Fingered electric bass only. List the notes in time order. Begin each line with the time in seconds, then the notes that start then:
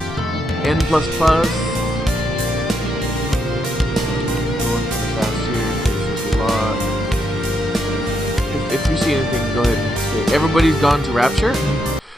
0.17 F2
0.49 F2
0.81 A#1
1.28 A#1
1.44 A#1
1.75 A#1
2.07 A#1
2.38 A#1
2.70 A#1
3.01 A#1
3.33 A#1
3.80 A#1
3.96 A#1
4.28 A#1
4.59 A#1
4.91 A#1
5.22 A#1
5.54 A#1
5.86 G1
6.33 G1
6.49 G1
6.80 G1
7.12 G1
7.43 G1
7.75 G1
8.07 G1
8.38 G1
8.85 G1
9.01 G1
9.33 G1
9.64 G1
9.96 G1
10.28 G1
10.60 G1
10.91 C2
11.38 C2
11.54 C2
11.86 C2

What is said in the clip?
N plus. Mm, going kind of fast here because there's a lot. If if you see anything, go ahead and say. Everybody's gone to Rapture.